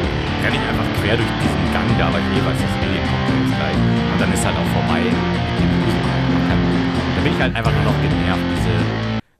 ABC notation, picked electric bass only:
X:1
M:4/4
L:1/8
Q:1/4=130
K:Dm
V:1 name="Picked electric bass" clef=bass
D,,, F,,, G,,,2 F,,, A,,, D,,,2 | C,, F,,, G,,,2 E,,,2 A,,,2 | B,,, D,, D,,2 D,, F,, E,,,2 | F,,, B,,, C,,2 A,,,2 E,,,2 |
z D,,,2 F,,,2 A,,,3 |]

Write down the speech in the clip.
renne ich einfach quer durch diesen Gang da, weil ich eh weiß, das Alien kommt da jetzt gleich. Und dann ist halt auch vorbei mit dem Grusel, weil ich einfach kein. Da bin ich halt einfach nur noch genervt, diese